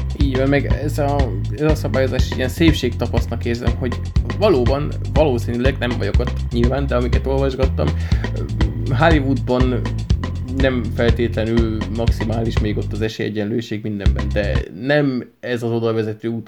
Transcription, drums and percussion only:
0.10 closed hi-hat
0.21 kick, closed hi-hat
0.35 cross-stick
0.46 closed hi-hat
0.60 closed hi-hat
0.70 kick, cross-stick, closed hi-hat
0.96 closed hi-hat
1.08 closed hi-hat
1.19 kick, cross-stick, closed hi-hat
1.45 closed hi-hat
1.58 closed hi-hat
1.69 kick, cross-stick, closed hi-hat
1.94 cross-stick, closed hi-hat
2.07 closed hi-hat
2.19 kick, closed hi-hat
2.32 cross-stick
2.44 closed hi-hat
2.57 closed hi-hat
2.68 kick, cross-stick, closed hi-hat
2.92 closed hi-hat
3.05 closed hi-hat
3.18 kick, cross-stick, closed hi-hat
3.43 closed hi-hat
3.56 closed hi-hat
3.67 kick, cross-stick, closed hi-hat
3.92 cross-stick, closed hi-hat
4.06 closed hi-hat
4.16 kick, closed hi-hat
4.30 cross-stick
4.43 closed hi-hat
4.56 closed hi-hat
4.66 kick, cross-stick, closed hi-hat
4.92 closed hi-hat
5.05 closed hi-hat
5.16 kick, cross-stick, closed hi-hat
5.41 closed hi-hat
5.54 closed hi-hat
5.65 kick, cross-stick, closed hi-hat
5.91 cross-stick, closed hi-hat
6.03 closed hi-hat
6.14 kick, closed hi-hat
6.27 cross-stick
6.39 closed hi-hat
6.51 closed hi-hat
6.64 kick, cross-stick, closed hi-hat
6.88 closed hi-hat
7.01 closed hi-hat
7.13 kick, cross-stick, closed hi-hat
7.38 closed hi-hat
7.51 closed hi-hat
7.63 kick, cross-stick, closed hi-hat
7.87 cross-stick, closed hi-hat
8.00 closed hi-hat
8.12 kick, closed hi-hat
8.24 cross-stick
8.36 closed hi-hat
8.49 closed hi-hat
8.61 kick, cross-stick, closed hi-hat
8.86 closed hi-hat
9.00 closed hi-hat
9.11 kick, cross-stick, closed hi-hat
9.37 closed hi-hat
9.49 closed hi-hat
9.60 kick, cross-stick, closed hi-hat
9.86 cross-stick, closed hi-hat
9.99 closed hi-hat
10.10 kick, closed hi-hat
10.24 cross-stick
10.35 closed hi-hat
10.48 closed hi-hat
10.60 kick, cross-stick, closed hi-hat
10.85 closed hi-hat
10.98 closed hi-hat
11.09 kick, cross-stick, closed hi-hat
11.34 closed hi-hat
11.47 closed hi-hat
11.57 kick, cross-stick, closed hi-hat
11.81 cross-stick, closed hi-hat
11.95 closed hi-hat
12.07 kick, closed hi-hat
12.20 cross-stick
12.32 closed hi-hat
12.45 closed hi-hat
12.57 kick, cross-stick, closed hi-hat
12.82 closed hi-hat
12.95 closed hi-hat
14.06 kick, closed hi-hat
14.19 cross-stick
14.31 closed hi-hat
14.44 closed hi-hat
14.55 kick, cross-stick, closed hi-hat

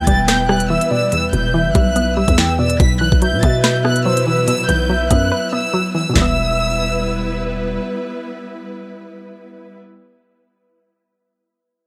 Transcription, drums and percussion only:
0.07 kick, closed hi-hat
0.28 snare, closed hi-hat
0.49 cross-stick
0.60 closed hi-hat
0.81 closed hi-hat
1.12 closed hi-hat
1.33 closed hi-hat
1.75 kick, closed hi-hat
1.96 closed hi-hat
2.28 kick, closed hi-hat
2.38 snare
2.70 closed hi-hat
2.80 kick, closed hi-hat
3.12 kick
3.22 closed hi-hat
3.43 kick, closed hi-hat
3.64 snare, closed hi-hat
3.85 cross-stick
3.96 closed hi-hat
4.17 closed hi-hat
4.48 closed hi-hat
4.69 closed hi-hat
5.11 kick, closed hi-hat
6.16 snare, floor tom

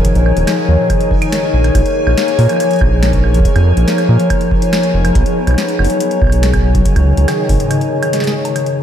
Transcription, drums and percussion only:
0.05 kick, closed hi-hat
0.15 closed hi-hat
0.26 high woodblock
0.37 closed hi-hat
0.47 snare, closed hi-hat, high woodblock
0.90 kick, closed hi-hat, high woodblock
1.01 closed hi-hat
1.11 kick
1.22 closed hi-hat, high woodblock
1.32 snare, closed hi-hat
1.64 closed hi-hat, high woodblock
1.75 kick, closed hi-hat, high woodblock
1.86 closed hi-hat
2.07 high woodblock
2.18 snare, closed hi-hat
2.28 closed hi-hat
2.39 open hi-hat
2.49 closed hi-hat, high woodblock
2.53 high woodblock
2.56 closed hi-hat, high woodblock
2.60 high woodblock
2.64 high woodblock
2.67 closed hi-hat, high woodblock
2.73 closed hi-hat
2.76 closed hi-hat
2.79 kick, closed hi-hat, high woodblock
3.03 snare, closed hi-hat
3.13 kick, closed hi-hat
3.24 high woodblock
3.34 closed hi-hat
3.40 kick
3.45 kick, closed hi-hat
3.56 closed hi-hat, high woodblock
3.77 closed hi-hat
3.88 snare, closed hi-hat
3.98 closed hi-hat, high woodblock
4.20 closed hi-hat
4.30 kick, closed hi-hat, high woodblock
4.41 closed hi-hat
4.51 kick
4.62 closed hi-hat
4.73 snare, closed hi-hat, high woodblock
4.83 closed hi-hat
5.05 closed hi-hat, high woodblock
5.15 kick, closed hi-hat
5.26 closed hi-hat
5.47 closed hi-hat, high woodblock
5.51 high woodblock
5.54 snare, closed hi-hat, high woodblock
5.61 high woodblock
5.65 closed hi-hat, high woodblock
5.79 high woodblock
5.85 open hi-hat
5.90 closed hi-hat
6.00 closed hi-hat
6.11 closed hi-hat
6.22 kick, high woodblock
6.24 high woodblock
6.27 high woodblock
6.30 closed hi-hat, high woodblock
6.43 snare, closed hi-hat
6.54 kick, closed hi-hat, high woodblock
6.75 kick, closed hi-hat
6.86 kick, closed hi-hat
6.96 closed hi-hat, high woodblock
7.17 closed hi-hat
7.28 snare, closed hi-hat, high woodblock
7.49 kick, closed hi-hat, open hi-hat
7.60 closed hi-hat
7.71 closed hi-hat, high woodblock
7.81 closed hi-hat
8.03 closed hi-hat, high woodblock
8.13 snare, closed hi-hat
8.20 snare, closed hi-hat
8.27 snare
8.45 closed hi-hat, high woodblock
8.56 closed hi-hat, high woodblock
8.66 closed hi-hat

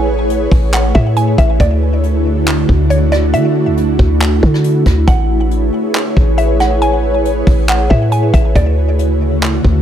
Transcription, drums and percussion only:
0.30 closed hi-hat
0.52 kick, open hi-hat
0.73 clap, closed hi-hat
0.95 kick
1.16 closed hi-hat
1.38 kick, closed hi-hat
1.60 kick, closed hi-hat
2.03 closed hi-hat
2.47 clap, closed hi-hat
2.69 kick
2.90 closed hi-hat
3.12 cross-stick, closed hi-hat
3.34 closed hi-hat
3.77 closed hi-hat
3.99 kick
4.21 clap
4.43 kick
4.54 cross-stick
4.64 closed hi-hat
4.86 kick, cross-stick, closed hi-hat
5.08 kick, closed hi-hat
5.51 closed hi-hat
5.94 clap, closed hi-hat
6.17 kick
6.38 closed hi-hat
6.60 cross-stick, closed hi-hat
6.82 closed hi-hat
7.25 closed hi-hat
7.47 kick, open hi-hat
7.68 clap, closed hi-hat
7.91 kick
8.12 closed hi-hat
8.34 kick, closed hi-hat
8.55 kick, closed hi-hat
8.99 closed hi-hat
9.42 clap, closed hi-hat
9.65 kick

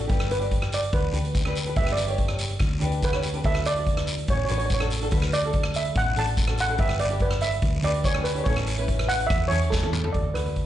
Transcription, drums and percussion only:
0.09 kick, closed hi-hat, long guiro
0.20 cross-stick
0.31 closed hi-hat
0.42 closed hi-hat
0.51 kick, closed hi-hat
0.62 cross-stick
0.72 closed hi-hat, short guiro
0.83 closed hi-hat
0.93 kick, closed hi-hat, long guiro
1.14 closed hi-hat
1.25 closed hi-hat
1.35 kick, closed hi-hat, short guiro
1.45 cross-stick
1.55 closed hi-hat, short guiro
1.66 closed hi-hat
1.76 kick, closed hi-hat, long guiro
1.87 cross-stick
1.97 closed hi-hat, short guiro
2.08 closed hi-hat
2.18 kick, closed hi-hat
2.28 cross-stick
2.39 closed hi-hat, short guiro
2.49 closed hi-hat
2.60 kick, cross-stick, closed hi-hat, long guiro
2.81 closed hi-hat
2.92 closed hi-hat
3.02 kick, closed hi-hat, short guiro
3.13 cross-stick
3.23 closed hi-hat, short guiro
3.34 closed hi-hat
3.44 kick, closed hi-hat, long guiro
3.55 cross-stick
3.65 closed hi-hat, short guiro
3.76 closed hi-hat
3.86 kick, closed hi-hat
3.97 cross-stick
4.07 closed hi-hat, short guiro
4.18 closed hi-hat
4.28 kick, closed hi-hat, long guiro
4.49 closed hi-hat
4.60 closed hi-hat
4.70 kick, closed hi-hat, short guiro
4.80 cross-stick
4.90 closed hi-hat, short guiro
5.01 closed hi-hat
5.11 kick, closed hi-hat, long guiro
5.22 cross-stick
5.32 closed hi-hat, short guiro
5.43 closed hi-hat
5.53 kick, closed hi-hat
5.63 cross-stick
5.74 closed hi-hat, short guiro
5.85 closed hi-hat
5.95 kick, closed hi-hat, long guiro
6.16 closed hi-hat
6.27 closed hi-hat
6.37 kick, closed hi-hat, short guiro
6.47 cross-stick
6.58 closed hi-hat, short guiro
6.68 closed hi-hat
6.78 kick, closed hi-hat, long guiro
6.89 cross-stick
6.99 closed hi-hat
7.10 closed hi-hat
7.20 kick, closed hi-hat
7.31 cross-stick
7.41 closed hi-hat, short guiro
7.52 closed hi-hat
7.62 kick, closed hi-hat, long guiro
7.83 closed hi-hat
7.94 closed hi-hat
8.04 kick, closed hi-hat, short guiro
8.14 cross-stick
8.25 closed hi-hat, short guiro
8.36 closed hi-hat
8.45 kick, closed hi-hat, long guiro
8.57 cross-stick
8.67 closed hi-hat
8.78 closed hi-hat
8.88 kick, closed hi-hat
8.99 cross-stick
9.09 closed hi-hat, short guiro
9.20 closed hi-hat
9.30 kick, cross-stick, closed hi-hat, long guiro
9.51 closed hi-hat
9.62 closed hi-hat
9.72 kick, snare, short guiro
9.83 high tom
9.93 mid tom, short guiro
10.04 floor tom
10.14 kick, closed hi-hat
10.35 cross-stick, closed hi-hat
10.46 closed hi-hat
10.56 kick, closed hi-hat

